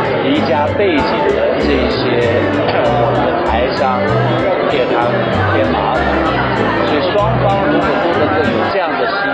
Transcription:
0.05 upright bass A2, steel-string acoustic guitar D3
0.35 upright bass G2, steel-string acoustic guitar D3 A3 B3 F#4
0.56 steel-string acoustic guitar B3 F#4, clean electric guitar D5
0.67 upright bass F#2, steel-string acoustic guitar A2, clean electric guitar C5
0.88 clean electric guitar F5
0.97 upright bass E2, steel-string acoustic guitar D3 A3 B3 F#4, clean electric guitar A5
1.18 steel-string acoustic guitar B3 F#4, clean electric guitar A5
1.29 upright bass D2, steel-string acoustic guitar D3
1.60 upright bass C#2, steel-string acoustic guitar D3 A3 B3 F#4
1.79 steel-string acoustic guitar B3 F#4
1.91 upright bass B1, steel-string acoustic guitar A2
2.21 upright bass G1, steel-string acoustic guitar D3 A3 B3 F#4, clean electric guitar F#4
2.41 steel-string acoustic guitar B3 F#4, clean electric guitar A4
2.51 upright bass A1, steel-string acoustic guitar D3, clean electric guitar B4
2.84 upright bass B1, steel-string acoustic guitar D3 A3 B3 F#4, clean electric guitar D5
3.04 steel-string acoustic guitar B3 F#4
3.15 upright bass D2, steel-string acoustic guitar E3, clean electric guitar E5
3.35 clean electric guitar D5
3.46 upright bass D2, steel-string acoustic guitar F#3
3.77 upright bass G2, steel-string acoustic guitar G3
4.07 upright bass B2, steel-string acoustic guitar G3 B3 E4
4.28 steel-string acoustic guitar B3 E4, clean electric guitar E5
4.39 steel-string acoustic guitar D3, upright bass D3
4.59 clean electric guitar D5
4.70 upright bass C#3, steel-string acoustic guitar G3 B3 E4, clean electric guitar E5
4.90 steel-string acoustic guitar B3 E4, clean electric guitar F#5
5.01 upright bass B2, steel-string acoustic guitar G3
5.21 clean electric guitar E5
5.32 upright bass G2, steel-string acoustic guitar G3 B3 E4, clean electric guitar G5
5.52 steel-string acoustic guitar B3 E4
5.64 upright bass D2, steel-string acoustic guitar D3
5.95 upright bass C#2, steel-string acoustic guitar G3 B3 E4
6.14 steel-string acoustic guitar B3 E4
6.25 upright bass B1, clean electric guitar G2 D3, steel-string acoustic guitar G3
6.46 clean electric guitar G2 D3 G4
6.56 upright bass A1, clean electric guitar G2 E3 A4, steel-string acoustic guitar G3 B3 E4
6.76 clean electric guitar G2 E3 D5, steel-string acoustic guitar B3 E4
6.87 upright bass G1, clean electric guitar G2 F3 F5, steel-string acoustic guitar F#3
7.08 clean electric guitar G2 F3
7.18 upright bass B1, clean electric guitar G2 E3, steel-string acoustic guitar E3
7.39 clean electric guitar G2 E3
7.49 upright bass D2, steel-string acoustic guitar D3, clean electric guitar D3 A3 D5
7.71 clean electric guitar D3 A3 C5
7.81 upright bass E2, steel-string acoustic guitar D3 A3 B3 F#4, clean electric guitar D3 B3 C5
8.02 clean electric guitar D3 B3 D5, steel-string acoustic guitar B3 F#4
8.13 upright bass F#2, steel-string acoustic guitar A2, clean electric guitar D3 C4
8.33 clean electric guitar D3 C4
8.44 upright bass G2, steel-string acoustic guitar D3 A3 B3 F#4, clean electric guitar D3 B3
8.64 clean electric guitar D3 B3, steel-string acoustic guitar B3 F#4

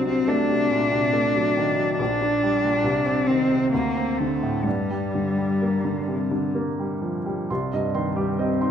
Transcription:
Already playing: grand piano C2 F#3 D4
0.06 grand piano C3, cello C4
0.28 grand piano A3, cello D4
0.49 grand piano C3
0.71 grand piano A#2
0.91 grand piano C3
1.13 grand piano A3
1.35 grand piano F#3
1.57 grand piano D#3
1.78 grand piano F#3
1.99 grand piano A#1, cello D4
2.21 grand piano D4
2.43 grand piano G3
2.64 grand piano A#2
2.84 grand piano C2
3.06 grand piano C4
3.27 grand piano D#3, cello C4
3.50 grand piano C3
3.72 grand piano D2, cello A#3
3.97 grand piano C4
4.17 grand piano D3, cello A3
4.43 grand piano A2
4.64 grand piano G2, cello G3
4.91 grand piano G3
5.15 grand piano D3
5.38 grand piano G3
5.62 grand piano A#3
5.85 grand piano D3
6.07 grand piano C3
6.31 grand piano D3
6.55 grand piano A#3
6.79 grand piano G3
7.02 grand piano F3
7.26 grand piano G3
7.50 grand piano C2 C6
7.73 grand piano G2 D#5
7.95 grand piano D#3 C6
8.16 grand piano G3 G4
8.39 grand piano C4 D#5
8.61 grand piano D#4 C6

